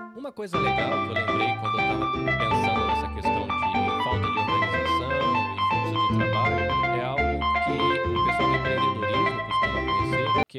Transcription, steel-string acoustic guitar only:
0.54 0.70 G3 medium
0.54 0.70 C4 medium
0.54 0.70 E4 medium
0.54 0.70 G4 medium
0.78 0.91 G3 medium
0.78 0.92 C4 medium
0.78 0.91 E4 medium
0.78 0.91 G4 medium
0.92 1.07 C4 soft
0.92 1.06 E4 medium
0.92 1.06 G4 medium
1.27 1.43 G3 medium
1.27 1.43 C4 medium
1.27 1.44 E4 medium
1.27 1.44 G4 medium
1.77 1.90 G3 medium
1.77 1.89 C4 medium
1.77 1.89 E4 medium
1.77 1.87 G4 medium
1.89 2.05 C4 medium
1.89 2.04 E4 medium
1.89 2.03 G4 medium
2.13 2.29 C4 medium
2.13 2.29 E4 medium
2.13 2.28 G4 medium
2.51 2.66 G3 medium
2.51 2.66 B3 medium
2.51 2.66 D4 medium
2.51 2.67 A4 medium
2.75 2.88 G3 medium
2.75 2.88 B3 medium
2.75 2.88 D4 medium
2.75 2.87 A4 medium
2.88 3.04 B3 soft
2.88 3.03 D4 medium
2.88 3.02 A4 medium
3.23 3.39 G3 medium
3.23 3.40 B3 medium
3.23 3.40 D4 medium
3.23 3.40 A4 medium
3.74 3.87 G3 medium
3.74 3.86 B3 medium
3.74 3.85 A4 medium
3.74 muted steel-string acoustic guitar stroke medium
3.86 4.01 B3 medium
3.86 4.01 D4 medium
3.86 4.00 A4 medium
4.11 4.26 B3 medium
4.11 4.26 D4 medium
4.11 4.25 A4 medium
4.47 4.63 C4 medium
4.47 4.63 E4 medium
4.47 4.63 B4 medium
4.72 4.85 C4 medium
4.72 4.85 E4 medium
4.72 4.85 B4 medium
4.86 5.01 E4 medium
4.86 4.99 B4 medium
5.20 5.36 C4 medium
5.20 5.37 E4 medium
5.20 5.37 B4 medium
5.71 5.83 C4 medium
5.71 5.84 E4 medium
5.71 5.83 B4 medium
5.84 5.98 E4 medium
5.84 5.98 B4 medium
6.10 6.24 E4 medium
6.10 6.23 B4 medium
6.44 6.59 C4 medium
6.44 6.60 F4 medium
6.44 6.60 A4 medium
6.69 6.82 C4 medium
6.69 6.82 F4 medium
6.69 muted steel-string acoustic guitar stroke medium
6.86 6.98 F4 soft
7.17 7.33 C4 medium
7.17 7.34 F4 medium
7.17 7.34 A4 medium
7.67 7.80 C4 medium
7.67 7.80 F4 medium
7.67 7.78 A4 medium
7.79 7.94 F4 medium
7.79 7.93 A4 medium
8.03 8.19 F4 medium
8.03 8.18 A4 medium
8.39 8.55 G3 medium
8.39 8.56 C4 medium
8.39 8.55 E4 medium
8.39 8.55 G4 medium
8.63 8.77 G3 medium
8.63 8.76 E4 medium
8.63 8.76 G4 medium
8.77 8.92 C4 soft
8.77 8.92 E4 medium
8.77 8.91 G4 medium
9.13 9.29 G3 medium
9.13 9.29 C4 medium
9.13 9.29 E4 medium
9.13 9.29 G4 medium
9.62 9.75 G3 medium
9.62 9.76 C4 medium
9.62 9.74 G4 medium
9.75 9.91 C4 medium
9.75 9.91 E4 medium
9.75 9.90 G4 medium
9.99 10.15 C4 soft
9.99 10.14 E4 medium
9.99 10.14 G4 medium
10.34 10.43 G3 medium
10.34 10.43 B3 medium
10.34 10.43 D4 medium
10.34 10.43 A4 loud

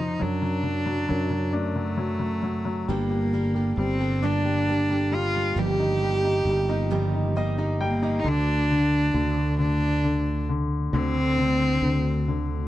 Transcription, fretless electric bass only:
0.00 0.17 F2 medium
0.21 1.07 F#2 medium
1.10 2.85 F#2 medium
2.88 3.74 G1 medium
3.77 5.52 G1 medium
5.56 6.41 G1 medium
6.45 8.20 G1 medium
8.24 9.09 D2 medium
9.14 10.88 D2 medium
10.93 11.78 D2 medium
11.82 12.67 D2 medium

